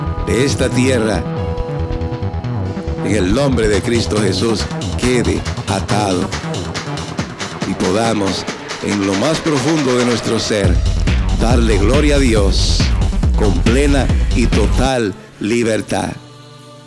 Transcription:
Already playing: E3 B3
0.06 E2, ride
0.17 E1, snare
0.27 E2, ride
0.39 B2
0.49 G2, ride
0.61 E2
0.71 B2, ride
0.82 F#2
0.93 G2, snare, ride
1.04 G3, snare
1.14 D2, ride
1.25 E3
1.36 E2, ride
1.47 E2
1.57 E1, ride
1.69 D3
1.79 E2, ride
1.90 E1, snare
2.01 E2, ride
2.12 B2, snare
2.22 G2, ride
2.33 E2, ride
2.44 B2, ride
2.55 F#2
2.65 G2, open hi-hat
2.76 G3
2.87 D2, ride
2.98 E3
3.09 E2, ride
3.20 E2
3.30 E1, ride
3.41 D3
3.52 E2, ride
3.63 E1, snare
3.73 E2, clap, closed hi-hat, ride, riser
3.84 B2, closed hi-hat
3.95 G2, open hi-hat, ride
4.06 E2, closed hi-hat
4.16 B2, snare, clap, closed hi-hat, ride
4.28 F#2, closed hi-hat
4.38 G2, snare, open hi-hat, ride
4.49 G3, snare, closed hi-hat
4.60 D2, clap, closed hi-hat, ride
4.71 E3, closed hi-hat
4.81 E2, open hi-hat, ride
4.92 E2, closed hi-hat
5.03 E1, snare, clap, closed hi-hat, ride
5.14 D3, closed hi-hat
5.24 E2, open hi-hat, ride
5.35 E1, snare, closed hi-hat
5.45 E2, clap, closed hi-hat, ride
5.57 B2, snare, closed hi-hat
5.68 G2, open hi-hat, ride
5.79 E2, closed hi-hat, ride
5.89 B2, snare, clap, closed hi-hat, ride
6.00 F#2, closed hi-hat
6.11 G2, open hi-hat
6.22 G3, closed hi-hat
6.32 D2, clap, closed hi-hat, ride
6.43 E3, closed hi-hat
6.54 E2, open hi-hat, ride
6.65 E2, closed hi-hat
6.75 E1, snare, clap, closed hi-hat, ride
6.87 D3, closed hi-hat
6.97 E2, open hi-hat, ride
7.08 E1, snare, closed hi-hat
7.19 E2, kick, clap, closed hi-hat, ride
7.30 B2, closed hi-hat
7.40 G2, clap, open hi-hat, ride
7.51 E2, closed hi-hat
7.62 B2, kick, snare, clap, closed hi-hat, ride
7.73 F#2, closed hi-hat
7.83 G2, snare, clap, open hi-hat, ride
7.94 G3, snare, closed hi-hat
8.05 D2, kick, clap, closed hi-hat, ride
8.16 E3, closed hi-hat
8.27 E2, clap, open hi-hat, ride
8.38 E2, closed hi-hat
8.48 E1, kick, snare, clap, closed hi-hat, ride
8.59 D3, closed hi-hat
8.70 E2, clap, open hi-hat, ride
8.81 E1, snare, closed hi-hat
8.91 E2, kick, clap, closed hi-hat, ride
9.02 B2, snare, clap, closed hi-hat
9.13 G2, clap, open hi-hat, ride
9.24 E2, clap, closed hi-hat, ride
9.34 B2, kick, snare, clap, closed hi-hat, ride
9.46 F#2, clap, closed hi-hat
9.56 G2, kick, clap, open hi-hat
9.67 G3, clap, closed hi-hat
9.78 D2, kick, clap, closed hi-hat, ride
9.89 E3, clap, closed hi-hat
9.99 E2, clap, open hi-hat, ride
10.10 E2, clap, closed hi-hat
10.21 E1
10.32 D3
10.42 E2
10.53 E1
10.64 E2, kick, closed hi-hat, crash, ride, sub drop
10.75 E1 B2, closed hi-hat
10.86 E1 G2, open hi-hat, ride
10.97 E1 E2, closed hi-hat
11.07 B2, kick, snare, closed hi-hat, ride
11.18 E1 F#2, snare, closed hi-hat
11.29 E1 G2, snare, open hi-hat, ride
11.40 E1 G3, snare, closed hi-hat
11.50 D2, kick, closed hi-hat, ride
11.61 E1 E3, closed hi-hat
11.72 E1 E2, open hi-hat, ride
11.83 E1 E2, closed hi-hat
11.93 E1, kick, snare, closed hi-hat, ride
12.04 E1 D3, closed hi-hat
12.15 E1 E2, open hi-hat, ride
12.26 E1, snare, closed hi-hat
12.37 E2, kick, closed hi-hat, ride
12.48 E1 B2, snare, closed hi-hat
12.58 E1 G2, open hi-hat, ride
12.69 E1 E2, closed hi-hat, ride
12.80 B2, kick, snare, closed hi-hat, ride
12.91 E1 F#2, closed hi-hat
13.01 E1 G2, kick, open hi-hat
13.12 E1 G3, closed hi-hat
13.23 D2, kick, closed hi-hat, ride
13.34 E1 E3, closed hi-hat
13.45 E1 E2, open hi-hat, ride
13.56 E1 E2, closed hi-hat
13.66 E1, kick, snare, closed hi-hat, ride
13.77 E1 D3, closed hi-hat
13.87 E1 E2, open hi-hat, ride
13.98 E1, snare, closed hi-hat
14.09 E2, kick, closed hi-hat, ride
14.20 E1 B2, closed hi-hat
14.31 E1 G2, open hi-hat, ride
14.42 E1 E2, closed hi-hat
14.52 B2, kick, snare, closed hi-hat, ride
14.63 E1 F#2, snare, closed hi-hat
14.73 E1 G2, snare, open hi-hat, ride
14.85 E1 G3, snare, closed hi-hat

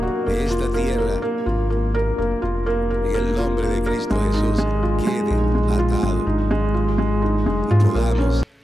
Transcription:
Already playing: A#3 F#4 A#4 D#5
0.03 F#4
0.26 F1 A#3
0.50 F4
0.74 A#3
0.98 A#4
1.22 A#3
1.46 G#1 F4
1.70 A#3
1.95 A#4
2.18 F1 A#3
2.42 F1 F4
2.66 A#3
2.90 A#4
3.14 A#3
3.39 F4
3.62 A#3
3.86 A#4
4.10 G#1 G#3
4.34 D#4
4.58 G#3
4.83 F4
5.07 G#3
5.30 A#1 D#4
5.55 G#3
5.79 F4
6.02 G#1 G#3
6.26 G#1 D#4
6.51 G#3
6.74 F4
6.98 G#3
7.22 D#4
7.46 F1 G#3
7.70 G#2 F4
7.94 A#1 A#3 C#4 F4 C5
8.18 C#4

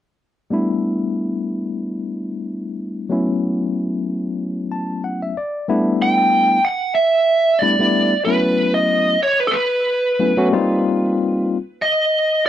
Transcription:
0.50 G3 A3 B3 D4 E4
3.09 F#3 A3 B3 C#4 E4
4.72 A5
5.04 F#5
5.22 E5
5.37 D5
5.68 G3 A3 B3 D4 E4
6.02 G5
6.65 F#5
6.95 E5
7.59 G3 A3 B3 D4 E4 D5
7.79 G3 A3 B3 D4 E4
8.25 F#3 A3 B3 C#4 E4 B4
8.74 D#5
9.23 C#5
9.40 B4
9.47 A4
9.51 B4
10.20 F#3 A3 B3 C#4 E4
10.37 F#3 A3 B3 C#4 F#4
10.52 G3 A#3 C4 D#4 F4
11.82 D#5

